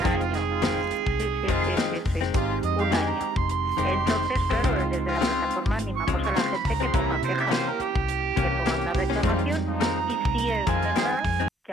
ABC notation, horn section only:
X:1
M:4/4
L:1/16
Q:"Swing 16ths" 1/4=104
K:Fm
V:1 name="Horn section"
[A,EF]2 z [A,EF]3 z4 [A,EF]3 z3 | [A,EF]2 z [A,EG]3 z4 [A,EG]3 z3 | [CDF]2 z [CF]3 z4 [CF]3 z3 | [B,D=E]2 z [B,DG]3 z4 [B,DG]3 z3 |
[A,EF]2 z [F,E]3 z4 [F,EF]3 z3 |]